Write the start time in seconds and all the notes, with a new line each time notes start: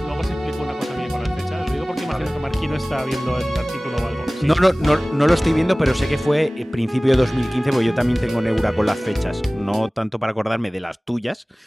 Already playing: A3 D4 E4 F#4 A4 F#5
0.09 C#2
0.21 D2 A3 E4 A4 C#5, kick, closed hi-hat, muted conga
0.26 F4
0.33 F#4
0.53 closed hi-hat
0.81 F#4 B4, snare, closed hi-hat, muted conga
0.96 muted fingered electric bass stroke, high conga, low conga
1.08 D2, closed hi-hat
1.25 kick, low conga
1.37 F#2, closed hi-hat
1.67 D2, kick, closed hi-hat, muted conga, high conga
1.96 snare, closed hi-hat, high conga
2.11 B1, kick
2.25 E1 A4, closed hi-hat, muted conga, low conga
2.50 F#1 A3 B3 E4 C#5 C#6, kick, closed hi-hat, muted conga
2.56 G#5
2.82 closed hi-hat, muted conga
2.98 muted fingered electric bass stroke, closed hi-hat
3.11 F#4, muted fingered electric bass stroke, snare, closed hi-hat
3.27 C#2, high conga, low conga
3.40 C#5, closed hi-hat, muted conga
3.55 kick, snare, closed hi-hat, low conga
3.68 B4, closed hi-hat, muted conga
3.84 A4 C#5
3.98 D2 F#4 A4, kick, closed hi-hat, high conga
4.13 F#4
4.26 muted fingered electric bass stroke, snare, closed hi-hat, muted conga, high conga
4.42 E2
4.55 kick, open hi-hat, muted conga, low conga
4.70 E1
4.81 F#1 A3 B3 E4 A4 C#5 C#6, kick, crash
4.86 snare
4.93 G#4
5.27 F#1 A3 B3 E4 C#5 C#6, kick, snare
5.38 F#1 G#4 C#5 C#6, kick
5.43 snare
5.85 F#1 C#5 C#6, kick, snare
5.98 F#1 C#5 C#6, kick, snare, crash
6.88 G#4
7.12 A1 B3 C#4 E4, kick, crash, muted conga
7.18 F#4
7.24 G#4
7.43 F#4, closed hi-hat
7.71 snare, closed hi-hat
7.87 high conga, low conga
8.00 A1 B4, closed hi-hat
8.16 A2, kick, snare, closed hi-hat, low conga
8.28 A4 C#5, closed hi-hat
8.44 G#4 B4, muted fingered electric bass stroke
8.57 E2, kick, closed hi-hat, muted conga, high conga
8.73 F#4 A4
8.85 F#4, snare, closed hi-hat, muted conga, high conga
9.02 C#4 E4, snare
9.12 A1 B3 C#4 E4 B4, kick, closed hi-hat, muted conga, low conga
9.17 F#4 A4
9.24 G4
9.44 A1 G4, kick, closed hi-hat, muted conga
9.73 muted fingered electric bass stroke, closed hi-hat, muted conga